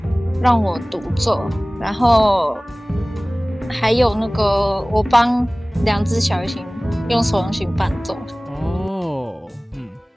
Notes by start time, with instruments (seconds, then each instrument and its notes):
0.02 upright bass F2, tine electric piano D#3 G#3 A#3 G4, tenor saxophone A#3, kick, ride
0.27 tenor saxophone C4
0.62 tenor saxophone D4, snare, ride
0.74 snare, hi-hat pedal, ride
0.98 muted upright bass stroke
1.09 upright bass G2, tine electric piano D#3 G#3 A#3 A#4, tenor saxophone C4, kick
1.32 tine electric piano D#3 G#3 A#3 G4, tenor saxophone D4, ride
1.47 tenor saxophone D#4, kick, ride
1.69 muted upright bass stroke
1.82 upright bass D#2, tenor saxophone D#4
2.04 tenor saxophone C4, kick, ride
2.18 tenor saxophone A#3, snare, hi-hat pedal, ride
2.55 tenor saxophone D4
2.76 ride
2.88 upright bass F2, tine electric piano D#3 G#3 A#3 G#4, kick, ride
2.97 tine electric piano A#4
3.26 tenor saxophone C4
3.48 snare, ride
3.60 upright bass A#2, snare, hi-hat pedal, ride
3.95 tine electric piano D#3 G#3 A#3 G4, tenor saxophone G3, kick
4.18 tine electric piano D#3 G3 A#3 G4, ride
4.33 upright bass C2, kick, ride
4.90 kick, ride
5.04 snare, hi-hat pedal, ride
5.40 upright bass D#2, tenor saxophone A#3, kick
5.62 ride
5.75 upright bass F#2, tine electric piano E3 A3 B3 G#4, tenor saxophone C#4, kick, ride
6.34 snare, ride
6.46 snare, hi-hat pedal, ride
6.70 muted upright bass stroke
6.81 upright bass A2, tine electric piano E3 A3 B3 G#4, tenor saxophone E4, kick
7.04 tine electric piano E3 A3 B3 A4, ride
7.18 kick, ride
7.42 tenor saxophone D#4
7.54 upright bass F#2
7.76 tenor saxophone C#4, kick, ride
7.89 tenor saxophone E4, snare, hi-hat pedal, ride
8.14 tenor saxophone C#4
8.47 ride
8.60 upright bass F2, tine electric piano D#3 G#3 A#3 G4, kick, ride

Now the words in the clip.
让我独奏，然后还有那个我帮两只小提琴用手风琴伴奏。哦，嗯，